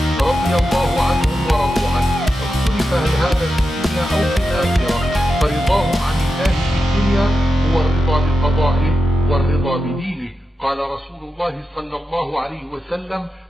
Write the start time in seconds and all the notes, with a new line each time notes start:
Already playing: D#2 D#3 A#3 D#4
0.19 F1 F2 C3 F3 G#5, kick, open hi-hat
0.44 F2 F5, open hi-hat
0.59 kick
0.71 F1 G#5, snare, open hi-hat
0.84 F5
0.96 F1 C3 F3 G#5, open hi-hat
1.01 F2
1.22 C2 A#5, kick, open hi-hat
1.50 F1 G#5, kick, open hi-hat
1.75 F1 F2 C3 F3, snare, open hi-hat
2.02 open hi-hat
2.26 C2 C3 G3 C4, kick, open hi-hat
2.53 C2, open hi-hat
2.67 kick
2.79 C2, snare, open hi-hat
3.05 C2 C3 G3 C4, open hi-hat
3.30 D#2 D#3 A#3 D#4, kick, open hi-hat
3.58 kick, open hi-hat
3.84 D#2, snare, open hi-hat
4.07 D#2 D#3 A#3 D#4, open hi-hat
4.12 D#5
4.23 C5
4.34 F1 F2 C3 F3 D#5, kick, open hi-hat
4.50 C5
4.62 F2 F5, open hi-hat
4.76 D#5, kick
4.88 F1 F5, snare, open hi-hat
5.03 D#5
5.12 F1 F2 C3 F3 G#5, open hi-hat
5.30 F5
5.41 C2 F5, kick, open hi-hat
5.67 F1, kick, open hi-hat
5.92 F1 F2 C3 F3, snare, open hi-hat
6.20 open hi-hat
6.43 F1 F2 C3, kick, floor tom, crash
6.48 F3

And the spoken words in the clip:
رضي الله عنهم ورضوا عنه. اختلف هل هذا في الدنيا أو في الآخرة. فرضاهم عن الله في الدنيا هو الرضا بقضائه والرضا بدينه. قال رسول الله صلى الله عليه وسلم